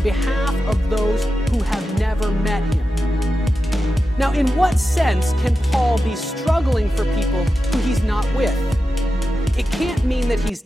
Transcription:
Already playing: 808-style bass F#1, ambient pad F#3 C#4 E4 A#4
0.22 closed hi-hat
0.47 closed hi-hat
0.72 808-style bass E1, ambient pad E3 B3 D#4 G#4, kick, closed hi-hat
0.97 closed hi-hat
1.22 closed hi-hat
1.47 808-style bass E1, kick, closed hi-hat
1.54 closed hi-hat
1.60 closed hi-hat
1.66 closed hi-hat
1.72 snare, closed hi-hat
1.81 closed hi-hat
1.89 closed hi-hat
1.97 808-style bass E1, kick, closed hi-hat
2.22 closed hi-hat
2.47 closed hi-hat
2.72 808-style bass G#1, ambient pad G#3 F#4 B4, kick, closed hi-hat
2.97 closed hi-hat
3.22 closed hi-hat
3.47 808-style bass G#1, kick, closed hi-hat
3.56 closed hi-hat
3.64 closed hi-hat
3.72 snare, closed hi-hat
3.97 808-style bass G#1, kick, closed hi-hat
4.22 closed hi-hat
4.47 closed hi-hat
4.72 808-style bass C#2, ambient pad C#3 C#4 E4, kick, closed hi-hat
4.97 closed hi-hat
5.22 closed hi-hat
5.47 808-style bass C#2, kick, closed hi-hat
5.56 closed hi-hat
5.64 closed hi-hat
5.72 snare, closed hi-hat
5.97 closed hi-hat
6.23 closed hi-hat
6.47 808-style bass C#2, kick, closed hi-hat
6.72 808-style bass F#1, ambient pad F#3 A#4, kick, closed hi-hat
6.97 closed hi-hat
7.22 closed hi-hat
7.47 808-style bass F#1, kick, closed hi-hat
7.56 closed hi-hat
7.64 closed hi-hat
7.72 snare, closed hi-hat
7.97 808-style bass F#1, kick, closed hi-hat
8.22 closed hi-hat
8.47 closed hi-hat
8.72 808-style bass E1, ambient pad E3 B3 D#4 G#4, kick, closed hi-hat
8.97 closed hi-hat
9.22 closed hi-hat
9.47 808-style bass E1, kick, closed hi-hat
9.53 closed hi-hat
9.60 closed hi-hat
9.66 closed hi-hat
9.72 snare, closed hi-hat
9.80 closed hi-hat
9.89 closed hi-hat
9.97 808-style bass E1, kick, closed hi-hat
10.22 closed hi-hat

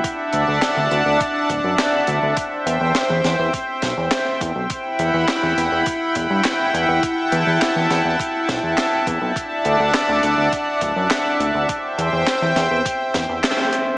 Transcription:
Already playing: analog synth pad E5
0.04 analog synth pad D4 D5 F#5 A5, kick, closed hi-hat
0.33 analog synth bass D2, closed hi-hat
0.48 analog synth bass D2
0.62 snare, clap, closed hi-hat
0.77 analog synth bass D2
0.91 analog synth bass D2, closed hi-hat
1.06 analog synth bass D2
1.20 kick, closed hi-hat
1.50 analog synth bass D1, kick, closed hi-hat
1.64 analog synth bass F#2
1.79 snare, clap, closed hi-hat
2.07 analog synth bass D2, closed hi-hat
2.22 analog synth bass D2
2.37 analog synth pad C5 G5, kick, closed hi-hat
2.66 analog synth bass E2, closed hi-hat
2.81 analog synth bass E2
2.95 snare, clap, closed hi-hat
3.10 analog synth bass E2
3.24 analog synth bass E2, snare, closed hi-hat
3.39 analog synth bass E2
3.54 kick, closed hi-hat
3.82 analog synth bass B1, kick, snare, closed hi-hat
3.97 analog synth bass E2
4.11 snare, clap, closed hi-hat
4.41 analog synth bass E2, kick, closed hi-hat
4.55 analog synth bass B1
4.70 analog synth pad E4 E5 F#5 B5, kick, closed hi-hat
4.99 analog synth bass E2, closed hi-hat
5.14 analog synth bass E2
5.28 snare, clap, closed hi-hat
5.43 analog synth bass E2
5.57 analog synth bass E2, closed hi-hat
5.72 analog synth bass E2
5.86 kick, closed hi-hat
6.15 analog synth bass E1, kick, closed hi-hat
6.30 analog synth bass G2
6.44 snare, clap, closed hi-hat
6.74 analog synth bass E2, closed hi-hat
6.88 analog synth bass E2
7.03 analog synth pad A5, kick, closed hi-hat
7.32 analog synth bass E2, closed hi-hat
7.47 analog synth bass E2
7.61 snare, clap, closed hi-hat
7.76 analog synth bass E2
7.90 analog synth bass E2, snare, closed hi-hat
8.05 analog synth bass E2
8.20 kick, closed hi-hat
8.49 analog synth bass B1, kick, snare, closed hi-hat
8.63 analog synth bass E2
8.78 snare, clap, closed hi-hat
9.07 analog synth bass E2, kick, closed hi-hat
9.21 analog synth bass B1
9.36 analog synth pad D4 D5 F#5, kick, closed hi-hat
9.65 analog synth bass D2, closed hi-hat
9.80 analog synth bass D2
9.94 snare, clap, closed hi-hat
10.09 analog synth bass D2
10.23 analog synth bass D2, closed hi-hat
10.38 analog synth bass D2
10.52 kick, closed hi-hat
10.81 analog synth bass D1, kick, closed hi-hat
10.96 analog synth bass F#2
11.11 snare, clap, closed hi-hat
11.40 analog synth bass D2, closed hi-hat
11.54 analog synth bass D2
11.69 analog synth pad C5 G5, kick, closed hi-hat
11.98 analog synth bass E2, closed hi-hat
12.13 analog synth bass E2
12.27 snare, clap, closed hi-hat
12.42 analog synth bass E2
12.56 analog synth bass E2, snare, closed hi-hat
12.71 analog synth bass E2
12.85 kick, closed hi-hat
13.14 analog synth bass E2, kick, snare, closed hi-hat
13.29 analog synth bass E2
13.44 snare, clap, closed hi-hat
13.72 closed hi-hat

